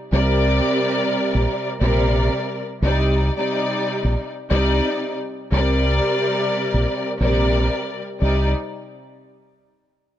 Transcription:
0.12 fingered electric bass C2, string section C3 G3 A#4 D5
1.35 fingered electric bass A#1
1.80 fingered electric bass A#1, string section C3 G3 A#4 D5
2.82 fingered electric bass C2, string section C3 G3 D#4 D5
3.36 string section C3 G3 D#4 D5
4.04 fingered electric bass A#1
4.50 fingered electric bass C2, string section C3 G3 D#4 D5
5.51 fingered electric bass C2, string section C3 G3 A#4 D5
6.74 fingered electric bass A#1
7.20 fingered electric bass A#1, string section C3 G3 A#4 D5
8.21 fingered electric bass C2, string section C3 G3 D#4 D5

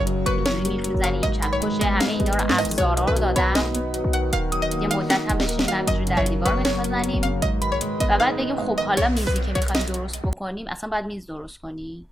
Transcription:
Already playing: 808-style bass F#1, grand piano F#2 C#3, analog synth pad F#3 F#4 A#4 C#5, synth pluck C#5
0.07 grand piano F#3, closed hi-hat
0.26 808-style bass F#1, grand piano A#3, synth pluck B4, synth bell C#6, closed hi-hat
0.46 grand piano C#4, synth pluck C#5, snare, closed hi-hat
0.65 grand piano A#3, closed hi-hat
0.84 grand piano F#3, closed hi-hat
0.95 808-style bass F#1
1.04 grand piano C#3, synth pluck F5, closed hi-hat
1.23 808-style bass G#1, grand piano G#2, analog synth pad G#3 G#4 B4 D#5, synth pluck D#5, closed hi-hat
1.42 grand piano D#3, synth bell B5, closed hi-hat
1.53 808-style bass B1, synth pluck C#5
1.62 grand piano G#3, closed hi-hat
1.81 808-style bass G#1, grand piano B3, synth pluck D#5, closed hi-hat
2.00 grand piano D#4, synth pluck F5, snare, closed hi-hat
2.19 808-style bass G#1, grand piano B3, closed hi-hat
2.26 closed hi-hat
2.33 closed hi-hat
2.39 grand piano G#3, closed hi-hat
2.49 808-style bass G#2, snare
2.58 grand piano D#3, synth pluck D#5, closed hi-hat, open hi-hat
2.64 808-style bass G#1, closed hi-hat
2.71 closed hi-hat
2.78 808-style bass B1, grand piano B2, analog synth pad B3 F#5, synth pluck C#5, closed hi-hat
2.97 grand piano D#3, closed hi-hat
3.07 808-style bass B1, synth pluck B4
3.16 grand piano F#3, closed hi-hat
3.36 808-style bass B1, grand piano B3, synth pluck C#5, synth bell B5, closed hi-hat
3.55 grand piano D#4, synth pluck D#5, snare, closed hi-hat
3.75 grand piano B3, closed hi-hat
3.94 grand piano F#3, closed hi-hat
4.04 808-style bass B1
4.13 grand piano D#3, synth pluck F#5, closed hi-hat
4.33 808-style bass D#1, grand piano D#3, analog synth pad D#3 D#4 A#4, synth pluck F5, closed hi-hat
4.52 grand piano F#3, synth bell D#6, closed hi-hat
4.62 synth pluck D#5
4.71 grand piano A#3, closed hi-hat
4.91 grand piano D#4, synth pluck F5, closed hi-hat
5.10 grand piano D#5, synth pluck F#5, snare, closed hi-hat
5.29 808-style bass D#1, grand piano D#4, closed hi-hat
5.40 snare
5.49 grand piano A#3, closed hi-hat
5.59 snare
5.68 grand piano F#3, synth pluck F5, closed hi-hat
5.87 808-style bass F#1, grand piano F#2, analog synth pad F#3 F#4 C#5, synth pluck D#5, closed hi-hat
6.07 grand piano C#3, closed hi-hat
6.17 808-style bass F#1, synth pluck C#5
6.26 grand piano F#3, closed hi-hat
6.45 808-style bass F#1, grand piano A#3, synth pluck B4, synth bell C#6, closed hi-hat
6.65 grand piano C#4, synth pluck C#5, snare, closed hi-hat
6.84 grand piano A#3, closed hi-hat
7.03 grand piano F#3, closed hi-hat
7.14 808-style bass F#1
7.23 grand piano C#3, synth pluck F5, closed hi-hat
7.42 808-style bass G#1, grand piano G#2, analog synth pad G#3 G#4 B4 D#5, synth pluck D#5, closed hi-hat
7.61 grand piano D#3, synth bell B5, closed hi-hat
7.72 808-style bass B1, synth pluck C#5
7.81 grand piano G#3, closed hi-hat
8.00 808-style bass G#1, grand piano B3, synth pluck D#5, closed hi-hat
8.20 grand piano D#4, synth pluck F5
8.39 grand piano B3
8.58 grand piano G#3
8.78 grand piano D#3, synth pluck D#5
8.97 808-style bass B1, synth pluck C#5, closed hi-hat, downlifter
9.17 open hi-hat
9.27 808-style bass B1, synth pluck B4
9.36 closed hi-hat
9.55 808-style bass B1, synth pluck C#5, closed hi-hat
9.62 closed hi-hat
9.68 closed hi-hat
9.75 synth pluck D#5, snare, closed hi-hat
9.81 closed hi-hat
9.88 closed hi-hat
9.94 closed hi-hat
10.13 closed hi-hat
10.24 808-style bass B1

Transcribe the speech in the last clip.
اینجوری میخ می‌زنی این چکشه همه اینا رو ابزارا رو دادم. یه مدت هم بشینیم همینجوری در دیوار میخ بزنیم. و بعد بگیم خب حالا میزی که می‌خوایم درست بکنیم اصلا باید میز درست کنی.